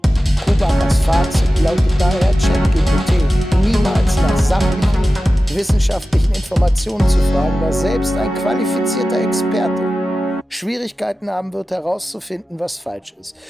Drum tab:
CC |----------------|----------------|----------------|----------------|
RD |x-x-x-x-x-x-xxx-|x-x-x-x-x-x-x-xx|x-x-x-x-x-x-xxx-|----------------|
HH |xxoxxxoxxxoxxxox|xxoxxxoxxxoxxxox|xxoxxxoxxxoxxxox|xxoxxxoxxxoxxxox|
SD |-o-ooo---oo-o--o|-o-oo----o-oo---|-o-ooo---oo-o--o|----------------|
BD |o---o---o---o---|o---o---o---o---|o---o---o---o---|o---o---o---o---|

CC |x---------------|----------------|
RD |----------------|----------------|
HH |----------------|----------------|
SD |----------------|----------------|
BD |o---------------|----------------|